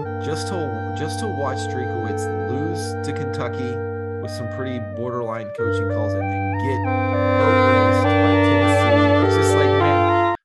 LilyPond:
<<
  \new Staff \with { instrumentName = "Clarinet" } { \time 4/4 \key g \minor \tempo 4 = 47 bes'4 a'4 bes'4 ees''8 d''8 | bes'16 d''16 g''16 bes''16 g''16 d''16 bes'16 d''16 g''16 bes''16 g''16 d''16 bes'16 d''16 g''16 bes''16 | }
  \new Staff \with { instrumentName = "Soprano saxophone" } { \time 4/4 \key g \minor g''2.~ g''8 r8 | r2 bes'8 a'4. | }
  \new Staff \with { instrumentName = "Tenor saxophone" } { \time 4/4 \key g \minor bes2.~ bes8. r16 | r4 c'4 d'4 g'8 f'8 | }
  \new Staff \with { instrumentName = "Bass clarinet" } { \clef bass \time 4/4 \key g \minor g,2.~ g,8. r16 | g,1 | }
>>